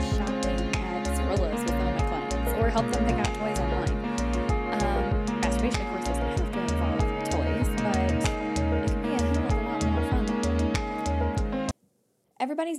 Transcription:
Already playing: C#3 G#3 C4 C#4 F4 G#4 C5
0.12 G#3, kick
0.27 C4, closed hi-hat
0.43 G#1 C#4, closed hi-hat
0.58 F4, closed hi-hat
0.73 G#4, finger snap, kick, closed hi-hat
0.90 F4
1.05 C#2 C#4, closed hi-hat
1.21 C4
1.36 G#3 A#3, kick, closed hi-hat
1.52 A#3
1.68 A#1 C#4, closed hi-hat
1.84 F4
1.99 G#4, kick, closed hi-hat
2.15 F4
2.30 A#1 C#4, closed hi-hat
2.47 A#4
2.62 G#3, kick
2.78 A#3, closed hi-hat, mid tom
2.93 A#1 C#4, closed hi-hat
3.09 F4, closed hi-hat, mid tom
3.24 G#4, finger snap, kick, closed hi-hat
3.41 F4
3.55 A#1 C#4, closed hi-hat, mid tom
3.72 A#4
3.87 G#3, kick, closed hi-hat
4.04 A#3
4.18 A#1 C#4, closed hi-hat
4.34 F4, closed hi-hat
4.49 G#4, kick, closed hi-hat
4.66 F4
4.80 A#1 C#4, closed hi-hat, mid tom
4.96 A#4
5.11 G#3, kick
5.27 A#3, closed hi-hat
5.43 A#1 C#4, closed hi-hat
5.59 F4, closed hi-hat
5.74 G#4, finger snap, kick, closed hi-hat
5.90 F4
6.05 A#1 C#4, closed hi-hat
6.22 A#4
6.36 G#3 D#4, kick, closed hi-hat
6.53 A#3
6.68 D#2 C#4, closed hi-hat
6.84 D#4
6.99 G#4, kick, closed hi-hat
7.16 D#4
7.30 D#2 C#4, closed hi-hat
7.47 A#4
7.61 G#3, kick
7.77 A#3, closed hi-hat, mid tom
7.93 D#2 C#4, closed hi-hat
8.08 D#4, closed hi-hat, mid tom
8.24 G#4, finger snap, kick, closed hi-hat
8.40 D#4
8.56 D#2 C#4, closed hi-hat, mid tom
8.72 A#4
8.87 G#3 C#4, kick, closed hi-hat
9.04 A#3
9.18 D#2 C#4, closed hi-hat
9.34 D#4, closed hi-hat
9.50 G#4, kick, closed hi-hat
9.66 D#4
9.81 D#2 C#4, closed hi-hat, mid tom
9.97 A#4
10.12 G#3, kick
10.28 A#3, closed hi-hat
10.43 D#2 C#4, closed hi-hat
10.59 D#4, closed hi-hat
10.74 G#4, finger snap, kick, closed hi-hat
10.90 D#4
11.05 D#2 C#4, closed hi-hat
11.21 A#4
11.36 D#3 G#3 F4 C5, kick, closed hi-hat
11.52 C4

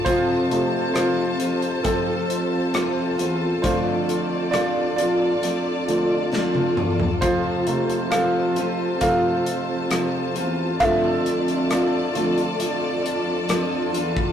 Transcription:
Already playing: A4 A5
0.05 F2 C3 F3 A3 C4 F4 C5, kick, closed hi-hat
0.50 C3 F3 A3, closed hi-hat
0.94 F2 C3 F3 A3 C4 F4 C5, cross-stick, closed hi-hat
1.39 F2 F3 A3 C4 F4, closed hi-hat
1.62 closed hi-hat
1.83 F2 F3 A3 C4 F4 A4, kick, closed hi-hat
2.30 closed hi-hat
2.73 F2 C3 F3 A3 C4 F4, cross-stick, closed hi-hat
3.18 E2 A3 C4 F4, closed hi-hat
3.62 F2 D3 F3 A3 D4 F4 C5 D5, kick, closed hi-hat
4.09 closed hi-hat
4.51 F3 A3 D4 F4 D5, cross-stick, closed hi-hat
4.96 F2 A3 D4 F4 D5, closed hi-hat
5.42 F2 F3 A3 D4 F4, closed hi-hat
5.88 D3 F3 A3, closed hi-hat
6.32 F3 A3 D4 F4, snare
6.55 high tom
6.77 E2 A3 D4 F4, mid tom
7.00 floor tom
7.21 F2 C3 F3 A3 C4 F4 C5 A5, kick, closed hi-hat
7.67 C3 F3 A3, closed hi-hat
7.89 closed hi-hat
8.11 F2 C3 F3 A3 C4 F4 A4 F5, cross-stick, closed hi-hat
8.55 F2 F3 A3 C4 F4, closed hi-hat
9.00 F2 C3 F3 A3 C4 F4 A4 F5, kick, closed hi-hat
9.46 closed hi-hat
9.90 F2 C3 F3 A3 C4 F4, cross-stick, closed hi-hat
10.35 E2 A3 C4 F4, closed hi-hat
10.80 F2 D3 F3 A3 D4 F4 A4 D5 E5, kick, closed hi-hat
11.26 closed hi-hat
11.48 closed hi-hat
11.70 F3 A3 D4 F4 D5, cross-stick, closed hi-hat
12.14 F2 D3 F3 A3 D4 F4, closed hi-hat
12.38 closed hi-hat
12.59 F2 F3 A3 D4 F4, closed hi-hat
13.06 closed hi-hat
13.49 F3 A3 D4 F4, cross-stick, closed hi-hat
13.93 E2 A3 D4 F4, closed hi-hat
14.17 kick

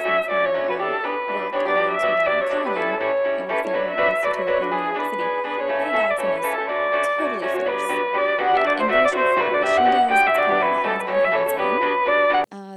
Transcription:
Already playing: E5
0.04 B1 D3 F#3 A3 C#4 F#4
0.28 C#2 D3 F#3 A3 C#4 F#4 D5
0.45 C#5
0.54 D2 D3 F#3 A3 C#4 F#4
0.68 A3 C#4 F#4 B4
0.78 E2 E3 B3 D4 G4 A4
1.03 E3 B3 D4 G4 B4
1.28 B1 E3 B3 D4 G4
1.53 E3 B3 D4 G4 C#5
1.65 B3 D4 G4 D5
1.75 G2 D3 F#3 B3 D4 G4
1.91 E5
2.02 D3 F#3 B3 D4 G4
2.25 D2 D3 F#3 B3 D4 G4 D5
2.41 C#5
2.50 D3 F#3 B3 D4 G4
2.65 B3 D4 G4 B4
2.75 A2 E3 G3 C#4 E4 A4
3.00 E3 G3 C#4 E4 A4 C#5
3.24 E2 E3 G3 C#4 E4 A4
3.49 E3 G3 C#4 E4 A4 B4
3.63 C#4 E4 A4 C#5
3.73 D2 D3 F#3 A3 D4 F#4 B4
3.90 E5
3.97 D3 F#3 A3 D4 F#4 B4
4.22 A1 D3 F#3 A3 D4 F#4 B4 D5
4.39 C#5
4.47 D3 F#3 A3 D4 F#4 B4
4.60 A3 D4 F#4 B4
4.71 E2 E3 B3 D4 G#4
4.94 E3 B3 D4 G#4 B4
5.19 B1 E3 B3 D4 G#4
5.44 E3 B3 D4 G#4 B4
5.58 B3 D4 G#4 C#5
5.68 A1 C#3 E3 A3 C#4 A4
5.86 E5
5.92 A1 C#3 E3 A3 C#4 A4
6.10 D5
6.18 B1 C#3 E3 A3 C#4 A4 C#5
6.39 C#2 B4
6.43 C#3 E3 A3 C#4 A4
6.54 A4
6.58 A3 C#4 A4
6.67 D2 D3 F#3 A3 C#4 F#4 D5
6.92 D3 F#3 A3 C#4 F#4
7.17 A1 D3 F#3 A3 C#4 F#4
7.42 D3 F#3 A3 C#4 F#4 C#5
7.54 A3 C#4 F#4
7.65 G2 D3 F#3 B3 D4 G4 B4
7.89 F#2 D3 F#3 B3 D4 G4
8.13 E2 D3 F#3 B3 D4 G4
8.17 D5
8.38 D2 D3 F#3 B3 D4 G4 F#5
8.53 B3 D4 G4 E5
8.63 F#2 C3 F#3 A3 D4 F#4 D5
8.80 C5
8.88 B1 C3 F#3 A3 D4 F#4 E5
9.05 D5
9.11 A1 C3 F#3 A3 D4 F#4
9.16 C5
9.26 muted upright bass stroke
9.36 F#1 C3 F#3 A3 D4 F#4 B4
9.51 A3 D4 F#4 D5
9.60 G1 D3 F#3 B3 D4 G4 E5
9.75 F#5, muted upright bass stroke
9.84 A1 D3 F#3 B3 D4 G4
9.99 muted upright bass stroke
10.08 B1 D3 F#3 B3 D4 G4 G5
10.27 E5
10.34 D2 D3 F#3 B3 D4 G4 D5
10.49 B3 D4 G4
10.59 A2 B2 E3 A3 C#4 A4 B4
10.83 G2 B2 E3 A3 C#4 A4
11.00 B4
11.07 F#2 B2 E3 A3 C#4 A4 C#5
11.24 E5
11.31 E2 B2 E3 A3 C#4 A4 C#5
11.46 A3 C#4 A4
11.57 G2 D3 F#3 B3 D4 G4 B4
11.71 muted upright bass stroke
11.81 F#2 D3 F#3 B3 D4 G4
12.05 E2 D3 F#3 B3 D4 G4 D5
12.29 D2 D3 F#3 B3 D4 G4 F#5

